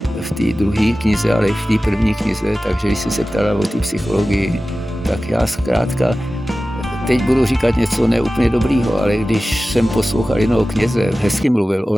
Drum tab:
RD |x---x---x---x---x---x---x---x---|x---x---x-------x-x-x-x-x---x---|x---x---x---x---x---x---x---x---|x---x---x-----------x-x-x---xxxx|
HH |--------------------------------|------------o-------------------|--------------------------------|------------o-------------------|
SD |--------o---------------o-------|--o-----o-----o---------o-------|--------o---------------o-------|--o-----o-----o---------o---ooo-|
BD |o-------------------o-o-------o-|o---------o-----o-----------o-o-|o-------------------o-o-------o-|o---------o---------------------|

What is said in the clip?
v té druhé knize, ale i v té první knize. Takže když jsi se ptala o té psychologii, tak já zkrátka teď budu říkat něco neúplně dobrýho, ale když jsem poslouchal jednoho kněze, hezky mluvil o